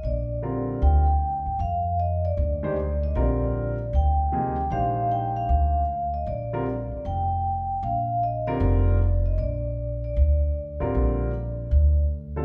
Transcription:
X:1
M:4/4
L:1/8
Q:"Swing" 1/4=154
K:Bbmix
V:1 name="Vibraphone"
d4 g4 | f2 e d4 e | d4 g4 | f2 g f4 e |
d4 g4 | f2 e d4 e | d3 d4- d- | d6 z2 |]
V:2 name="Grand piano"
z2 [D,G,CFB]3 z3 | z4 z [E,A,DGc] z2 | [D,G,CFB]3 z3 [C,F,B,EA] z | [E,A,DGc]4- [E,A,DGc] z3 |
z [D,G,CFB] z6 | z3 [D,G,CFB]3 z2 | z6 z [D,G,CFB]- | [D,G,CFB]2 z4 z [D,G,CF=A] |]
V:3 name="Upright bass" clef=bass
B,,,4 D,,3 =A,,, | F,,4 D,,4 | B,,,4 D,,4 | B,,,4 D,,4 |
B,,,3 z F,,,4 | B,,,4 F,,,4 | B,,,4 D,,3 =A,,, | B,,,4 D,,4 |]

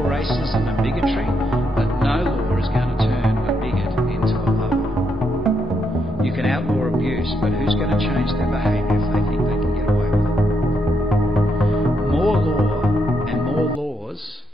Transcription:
X:1
M:4/4
L:1/8
Q:1/4=122
K:E
V:1 name="Synth texture"
[Dd]8- | [Dd]8- | [Dd]8 | [Dd]8- |
[Dd]8- | [Dd]8- | [Dd]8 |]
V:2 name="Analog synth pad"
[E,FA]8- | [E,FA]8- | [E,FA]8 | [DG]8- |
[DG]8- | [DG]8- | [DG]8 |]
V:3 name="Synth arpeggio sound" clef=bass
F,, B,, A,, A,, C F,, B,, A,, | A,, C F,, B,, A,, A,, C F,, | B,, A,, A,, C F,, B,, A, F,, | E,, G,, G,, G,, B,, E,, G,, G,, |
G,, B,, E,, G,, G,, G,, B,, E,, | G,, G,, G,, B,, E,, G,, G,, G,, | B,, E,, G,, G,, G,, B,, B,, B,, |]
V:4 name="Sub bass" clef=bass
F,,,8- | F,,,8- | F,,,8 | E,,,8- |
E,,,8- | E,,,8- | E,,,8 |]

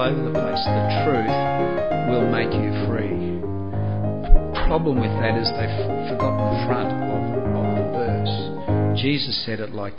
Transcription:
X:1
M:4/4
L:1/8
Q:"Swing" 1/4=195
K:Ab
V:1 name="Grand piano"
z2 [GBe] g [cea] g f g | [dfa] f [FAd] e f e [FGc] B | [CEA]6 z2 | z2 [Ae] [Af] [Ae] [ca]3 |
[Bg] [db] [Bg] [Af]2 [Ge] [Af] [Ge] | [ec'] [ca]2 [Ge] [cg] [Af]2 [Ge]- | [Ge] [Af] [Ge] [Bg] [Af] [Bg]2 [db] | [A,,E,CEAca] z6 z |]
V:2 name="Grand piano" clef=bass
[E,G]2 [G,B,D]2 [A,,C]2 [E,A,C]2 | [D,F]2 [F,A,D]2 [E,A,C]2 [E,F,G,D]2 | A,,2 [G,,G,]2 [F,,F,]2 [G,,G,]2 | [A,,,A,,]2 [E,A,C]2 [E,,E,]2 [E,A,C]2 |
[A,,,A,,]2 [E,B,D]2 [A,,,A,,]2 [E,B,D]2 | [A,,C]2 [B,,D]2 [C,E]2 [B,,D]2 | [A,,,A,,]2 [E,G,D]2 [A,,,A,,]2 [E,G,D]2 | z8 |]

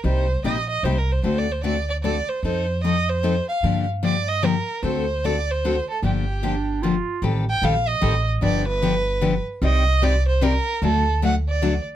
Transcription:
X:1
M:3/4
L:1/8
Q:"Swing" 1/4=150
K:Gm
V:1 name="Violin"
c2 e e (3c B c | (3c d c d d d c | c2 e c2 f- | f z d e B2 |
c2 d c2 A | G4 z2 | z g f e2 z | d =B4 z |
e2 d c B2 | A2 ^f d2 z |]
V:2 name="Clarinet"
z6 | z6 | z6 | z6 |
z6 | z2 D2 F2 | z6 | z6 |
z6 | z6 |]
V:3 name="Steel-string acoustic guitar"
[C,G,B,EG] z [C,G,B,EG] z [C,G,B,EG] z | [D,A,C^FA] z [D,A,CFA] z [D,A,CFA] z | [F,CEA] z [F,CEA] z [F,CEA] z | [D,F,B,DG] z [D,F,B,DG] z [D,F,B,DG] z |
[D,A,C^FA] z [D,A,CFA] z [D,A,CFA] z | [D,F,B,DG] z [D,F,B,DG] z [D,F,B,DG] z | [E,G,CGA] z [E,G,CGA] z [E,G,CGA] z | [D,F,=B,DG] z [D,F,B,DG] z [D,F,B,DG] z |
[C,G,CEGd] z [C,G,CEGd] z [C,G,CEGd] z | [D,^F,A,D^F] z [D,F,A,DF] z [D,F,A,DF] z |]
V:4 name="Upright bass" clef=bass
C,,2 B,,,2 C,,2 | D,,6 | F,,6 | G,,6 |
D,,6 | G,,,6 | A,,,2 B,,,2 A,,,2 | G,,,6 |
C,,6 | D,,6 |]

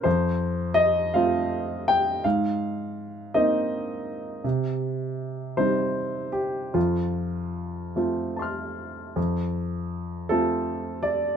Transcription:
X:1
M:6/8
L:1/8
Q:3/8=54
K:Fmix
V:1 name="Upright piano"
c2 e f2 g | f3 e3 | z3 c2 G | F3 z [ac'f']2 |
z3 A2 d |]
V:2 name="Upright piano"
F,,3 [A,CF]3 | _A,,3 [B,CE]3 | C,3 [G,CE]3 | F,,3 [A,CF]3 |
F,,3 [A,CF]3 |]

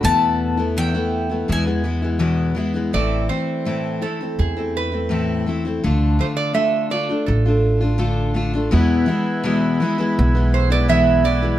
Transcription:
X:1
M:4/4
L:1/16
Q:1/4=83
K:Em
V:1 name="Mandolin"
a4 g4 ^g6 z2 | [K:Am] z16 | z16 | z16 |]
V:2 name="Resonator guitar played with a steel bar"
z16 | [K:Am] d2 c4 A2 ^G2 B4 z2 | z2 c d e2 d2 A6 z2 | z8 z2 c d e2 d2 |]
V:3 name="Accordion"
z16 | [K:Am] z16 | z16 | [EB^g]16 |]
V:4 name="Steel-string acoustic guitar"
[E,,B,,E,A,B,E]3 [E,A,B,E] [E,,B,,E,A,B,E] [E,A,B,E]2 [E,A,B,E] [E,,B,,E,^G,B,E] [E,G,B,E] [E,G,B,E] [E,G,B,E] [E,,B,,E,G,B,E]2 [E,G,B,E] [E,G,B,E] | [K:Am] [A,,E,A,CE]2 [E,A,CE]2 [A,,E,A,CE]2 [E,A,CE] [A,CE]2 [A,CE]2 [A,CE] [A,,E,A,CE]2 [E,A,CE] [A,CE] | [D,A,DF]2 [D,A,DF]2 [D,A,DF]2 [D,A,DF] [A,DF]2 [A,DF]2 [A,DF] [D,A,DF]2 [D,A,DF] [A,DF] | [E,,B,,E,^G,B,E]2 [E,G,B,E]2 [E,,B,,E,G,B,E]2 [E,G,B,E] [E,G,B,E]2 [E,G,B,E]2 [E,G,B,E] [E,,B,,E,G,B,E]2 [E,G,B,E] [E,G,B,E] |]
V:5 name="Upright bass" clef=bass
E,,8 E,,8 | [K:Am] A,,,2 z6 E,,8 | D,,2 z6 A,,,8 | E,,2 z6 B,,,8 |]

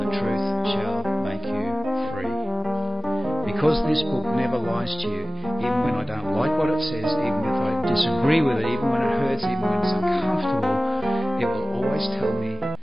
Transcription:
X:1
M:4/4
L:1/16
Q:1/4=150
K:Cm
V:1 name="Grand piano"
[A,A]2 [Cc]4 [A,A]4 [Cc]2 [Ee]2 [Cc]2- | [Cc]2 [Ee]2 [Cc]2 [Ff]4 [B,G]4 [G,G]2 | [E,E]2 [G,G]4 [E,E]4 [G,G]2 [B,B]2 [F,F]2- | [F,F]2 [A,A]2 [F,F]2 [G,G]4 [D,D]4 [G,G]2 |
[E,Ee]2 [E,Ee]4 [E,Ee]2 [G,GB]2 [G,GB]4 [F,Ff]2- | [F,Ff]2 [A,A_c]4 [A,Ac]4 [A,AB]4 [_G,_G_g]2 | [_G,_G_g]2 [G,Gg]4 [G,Gg]2 [B,B_d]2 [B,Bf]4 [=G,=G=g]2- | [G,Gg]2 [B,Bc]4 [=A,=Ac]4 [A,Ac]4 [=E,=E=e]2 |]
V:2 name="Trombone"
G,8 B,2 G,3- G,/2 G,/2 A,2 | B,2 C4 B,2 G,2 G,4 D2 | C2 A,2 B,4 G,2 B,4 G,2 | F,2 z4 B,2 =B,4 z2 D2 |
E4 z2 D4 C4 A,2 | B,4 _C3/2 G,/2 A,2 B,6 z2 | A,4 F2 E2 _D2 C4 B,2 | C2 B,2 G,8 z4 |]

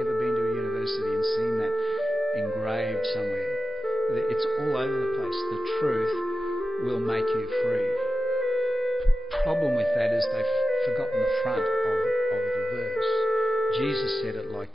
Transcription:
X:1
M:4/4
L:1/8
Q:1/4=66
K:Am
V:1 name="Clarinet"
A G A2 d c B2 | A2 G F A F G A | B c B z d2 c B | c A B2 A2 G z |]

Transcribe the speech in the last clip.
ever been to a university and seen that engraved somewhere? It's all over the place. The truth will make you free. Problem with that is they've forgotten the front of, of the verse. Jesus said it like